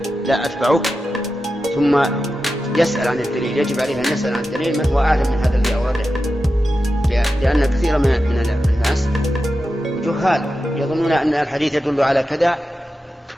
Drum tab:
HH |x-------x---x---x-------x---x---|x-------x---x---x-------x---x---|x-------xxxxo---x-------x---x-x-|x-------x---x---x-------x---x---|
CP |----------------x---------------|----------------x---------------|----------------x---------------|----------------x---------------|
SD |----------------------r---------|----------------------r---r-----|----------------------r---r-----|----------------------r---r-----|
BD |--------------------------------|--------------------------------|--------------------------------|o-----------o-------------------|

HH |x-------x---x---x-------x---x---|x-------x---x---x-------x---x---|--------------------------------|
CP |----------------x---------------|----------------x---------------|--------------------------------|
SD |----------------------r---------|----------------------r---r-----|--------------------------------|
BD |o-----------o-------o-----------|o-----------o-------------------|--------------------------------|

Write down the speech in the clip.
لا أتبعك ثم يسأل عن الدليل يجب عليه أن يسأل عن الدليل من هو أعلم من هذا الذي أورده. لأن كثيرا من الناس جهال يظنون أن الحديث يدل على كذا